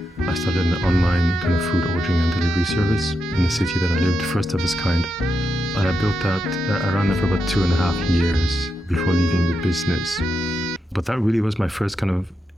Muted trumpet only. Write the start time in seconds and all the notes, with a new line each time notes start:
0.21 G#4
0.84 F#4
1.46 E4
1.96 F#4
2.40 G4
3.02 G4
3.21 G#4
3.33 A#4
3.58 A#4
3.64 B4
3.95 C#5
4.59 A#4
5.21 G#4
5.84 F#4
6.46 D#4
6.96 E4
7.40 F#4
8.02 G#4
8.21 B4
8.34 G#4
8.97 C#5
9.53 A#4
9.59 G#4
10.21 B4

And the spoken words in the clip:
I started an online kind of food ordering and delivery service in the city that I lived, first of its kind. And I built that, uh, I ran that for about two and a half years before leaving the business. But that really was my first kind of